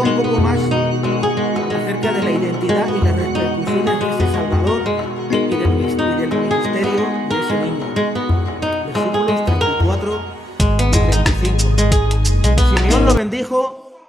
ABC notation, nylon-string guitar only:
X:1
M:4/4
L:1/16
Q:"Swing 16ths" 1/4=91
K:G#m
V:1 name="Nylon-string guitar"
G, B, z2 D z G, G G, B, G,2 A G, z2 | G, B, z2 D z G, G G, B, G,2 A G, z2 | G, B, z2 D z G, G G, B, G,2 A G, z2 | G, B, z2 D z G, G G, B, A z4 z |
G, B, G, D z3 G, G z2 G, B, z G, z |]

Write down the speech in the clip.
un poco más acerca de la identidad y las repercusiones de ese Salvador y del, y del ministerio de ese niño. Versículos 34 y 35. Simeón lo bendijo